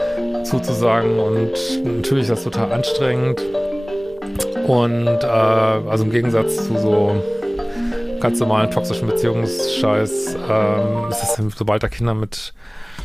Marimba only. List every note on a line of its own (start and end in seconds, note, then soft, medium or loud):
0.00 0.34 A#4 medium
0.00 0.51 C5 medium
0.17 0.51 A#3 medium
0.34 0.85 D5 medium
0.51 0.85 D#5 medium
0.68 1.02 F3 medium
0.85 1.18 A4 medium
1.02 1.53 G4 medium
1.19 1.53 A4 medium
1.36 1.85 F4 medium
1.69 2.03 C4 medium
1.86 2.37 F4 medium
2.03 2.54 G4 medium
2.20 2.54 F3 medium
2.38 2.88 A4 medium
2.54 2.87 A#4 medium
2.71 3.05 G3 medium
2.88 3.20 A#4 medium
3.05 3.54 A4 medium
3.21 3.55 A#4 medium
3.38 3.87 G4 medium
3.55 4.04 A4 medium
3.72 4.06 D4 medium
3.88 4.39 G4 medium
4.05 4.56 A4 medium
4.23 4.56 G3 medium
4.39 4.90 A#4 medium
4.56 4.90 C5 medium
4.73 5.07 A#3 medium
4.90 5.22 D5 medium
5.07 5.56 C5 medium
5.23 5.57 D5 medium
5.40 5.91 A#4 medium
5.57 5.91 C5 medium
5.74 6.08 D#3 medium
5.91 6.41 D#4 medium
6.08 6.58 F4 medium
6.24 6.58 D#3 medium
6.41 6.91 G4 medium
6.58 6.92 A4 medium
6.75 7.08 G3 medium
6.92 7.24 A#4 medium
7.08 7.58 A4 medium
7.25 7.59 A#4 medium
7.42 7.92 G4 medium
7.75 8.09 A#3 medium
7.92 8.43 A#4 medium
8.08 8.59 C5 medium
8.26 8.59 A#3 medium
8.42 8.93 D5 medium
8.59 8.93 D#5 medium
8.76 9.10 F3 medium
8.93 9.25 A4 medium
9.10 9.58 G4 medium
9.26 9.60 A4 medium
9.43 9.91 F4 medium
9.59 10.09 G4 medium
9.76 10.10 C4 medium
9.93 10.44 F4 medium
10.10 10.61 G4 medium
10.27 10.61 F3 medium
10.44 10.95 A4 medium
10.61 10.95 A#4 medium
10.78 11.12 G3 medium
10.95 11.11 A#5 medium
11.04 11.19 D6 medium
11.12 11.28 F5 medium
11.20 11.35 G5 medium
11.29 11.35 A#4 medium
11.29 11.35 A5 medium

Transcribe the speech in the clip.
zuzusagen. Und natürlich ist das total anstrengend. Und äh, also im Gegensatz zu so ganz normalen toxischen Beziehungsscheiß ähm, ist das, sobald da Kinder mit